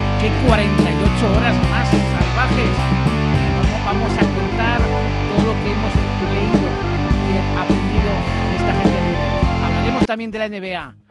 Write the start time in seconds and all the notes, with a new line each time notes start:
Already playing: G1 G2 D3 G3
0.05 tambourine
0.20 ride
0.33 snare, tambourine
0.48 D2 D3 A3 D4, kick, ride, tambourine
0.64 tambourine
0.78 snare, ride, tambourine
1.05 B1 B2 F#3 B3, kick, ride, tambourine
1.34 kick, ride
1.49 tambourine
1.63 C2 C3 G3 C4, kick, ride, tambourine
1.92 snare, ride, tambourine
2.07 tambourine
2.20 B1 B2 F#3 B3, kick, crash
2.50 snare, tambourine
2.64 snare, tambourine
2.77 C2 C3 G3 C4, tambourine
2.91 high tom
3.06 D2 D3 A3 D4, mid tom, tambourine
3.21 tambourine
3.34 C2 C3 G3 C4, floor tom, tambourine
3.48 floor tom
3.63 G1 G2 D3 G3 B3, kick, crash
3.67 D4
3.90 G1 G3 F#4
3.95 G4
4.10 F4
4.20 G1 B3 D4, snare, open hi-hat
4.32 F#4
4.37 G4
4.50 G1 G3 F4
4.67 D4
4.78 G1 D3 B3 D4, kick, open hi-hat
4.95 snare
5.09 G4
5.37 G1 B3, snare, open hi-hat
5.65 G1 G2 D3 G3 B3 D4
5.94 G1 G2 D3 G3 B3 D4, kick, open hi-hat
6.22 G1 G3 F#4
6.26 G4
6.41 F4
6.53 G1 B3 D4, snare, open hi-hat
6.65 F#4
6.69 G4
6.81 G1 G3 F4
6.98 D4
7.10 G1 G3 D4, kick, open hi-hat
7.39 G4
7.68 G1 B3, snare, open hi-hat
7.97 F1 F2 F3 A3 C4, kick
8.01 F4
8.26 F1 F2, open hi-hat
8.42 snare
8.56 F1 F3 F4
8.74 G4
8.84 F1 A3 C5, snare, open hi-hat
9.13 F1 F3 D5
9.42 F1 C4 F5, kick, open hi-hat
9.71 F4
9.99 F1 F3 A3 C4 F4, snare, open hi-hat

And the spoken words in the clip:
¡Qué 48 horas más salvajes! Las vamos, vamos a contar todo lo que hemos em, leído y eh, aprendido de esta agencia libre. Hablaremos también de la NBA.